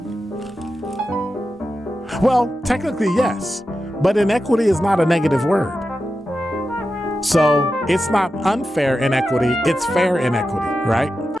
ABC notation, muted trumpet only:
X:1
M:4/4
L:1/8
Q:"Swing" 1/4=232
K:Cphr
V:1 name="Muted trumpet"
z8 | z8 | z8 | z8 |
[K:Cm] z4 E G F A | B =A G F =E C z2 | c3 B A3 z | d3 c B3 z |
z4 z e g =e | f2 c B =B D F A | G6 z =A |]